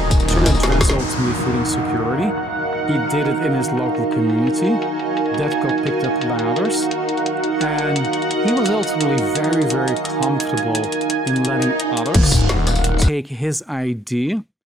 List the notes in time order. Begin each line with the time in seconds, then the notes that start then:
Already playing: D#1 D#4 F#4 A#4 D#5 G#5 A#5
0.11 kick, closed hi-hat, ride, tambourine
0.20 closed hi-hat, tambourine
0.28 D#1, closed hi-hat, ride
0.37 cross-stick, snare
0.46 D#1, kick, snare, closed hi-hat, ride, tambourine
0.55 snare, tambourine
0.63 snare, closed hi-hat, ride
0.72 snare
0.81 kick, snare, closed hi-hat, ride, tambourine
0.90 snare, closed hi-hat, tambourine
0.98 D#4 A#4 F5 F#5, downlifter
1.14 F#4, closed hi-hat
1.24 closed hi-hat
1.33 closed hi-hat
1.68 closed hi-hat
1.85 closed hi-hat
2.03 closed hi-hat
2.20 closed hi-hat
2.38 closed hi-hat
2.46 closed hi-hat
2.55 closed hi-hat
2.64 closed hi-hat
2.73 closed hi-hat
2.90 closed hi-hat
2.99 closed hi-hat
3.07 closed hi-hat
3.25 closed hi-hat
3.42 closed hi-hat
3.60 closed hi-hat
3.77 G#5, closed hi-hat
3.86 closed hi-hat
3.95 closed hi-hat
4.04 closed hi-hat
4.12 closed hi-hat
4.30 closed hi-hat
4.38 closed hi-hat
4.47 closed hi-hat
4.65 closed hi-hat
4.82 closed hi-hat
4.99 closed hi-hat
5.17 closed hi-hat
5.26 closed hi-hat
5.34 closed hi-hat
5.43 closed hi-hat
5.52 closed hi-hat
5.69 closed hi-hat
5.78 closed hi-hat
5.87 closed hi-hat
6.04 closed hi-hat
6.21 closed hi-hat
6.39 closed hi-hat
6.56 F#5, closed hi-hat
6.65 closed hi-hat
6.70 D#5, closed hi-hat
6.83 closed hi-hat
6.91 closed hi-hat
7.09 closed hi-hat
7.17 closed hi-hat
7.26 closed hi-hat
7.44 closed hi-hat
7.61 closed hi-hat
7.78 closed hi-hat
7.96 closed hi-hat
8.05 closed hi-hat
8.13 closed hi-hat
8.22 closed hi-hat
8.31 closed hi-hat
8.48 closed hi-hat
8.57 closed hi-hat
8.66 closed hi-hat
8.83 closed hi-hat
9.01 closed hi-hat
9.18 closed hi-hat
9.35 G#5, closed hi-hat
9.44 closed hi-hat
9.53 closed hi-hat
9.62 closed hi-hat
9.70 closed hi-hat
9.88 closed hi-hat
9.96 closed hi-hat
10.05 closed hi-hat
10.23 closed hi-hat
10.40 closed hi-hat
10.57 closed hi-hat
10.75 closed hi-hat
10.84 closed hi-hat
10.92 closed hi-hat
11.01 closed hi-hat
11.10 closed hi-hat
11.27 closed hi-hat
11.36 closed hi-hat
11.45 closed hi-hat, swell
11.62 closed hi-hat
11.80 closed hi-hat
11.97 closed hi-hat
12.06 closed hi-hat
12.14 D#1 D#4 A#4 F5 F#5, kick, closed hi-hat, crash, sub drop
12.23 cross-stick, closed hi-hat
12.32 kick, closed hi-hat, tambourine
12.41 closed hi-hat
12.49 snare, closed hi-hat
12.58 snare
12.67 cross-stick, closed hi-hat, tambourine
12.76 closed hi-hat, tambourine
12.84 closed hi-hat
13.02 kick, closed hi-hat, tambourine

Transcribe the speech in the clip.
to address ultimately food insecurity. He did it in his local community. That got picked up by others. And he was ultimately very, very comfortable in letting others take his idea